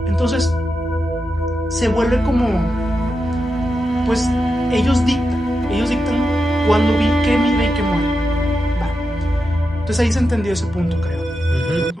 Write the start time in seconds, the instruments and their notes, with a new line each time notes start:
Already playing: synth drone A1 E2
1.83 horsehead fiddle A3
2.48 horsehead fiddle A3
3.09 horsehead fiddle B3
5.63 horsehead fiddle D4
10.73 synth drone A1 E2, ambient pad B4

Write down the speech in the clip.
Entonces, se vuelve como, pues, ellos dictan. Ellos dictan cuándo vi, qué vive y qué muere. Va. Entonces ahí se entendió ese punto, creo. Ujú.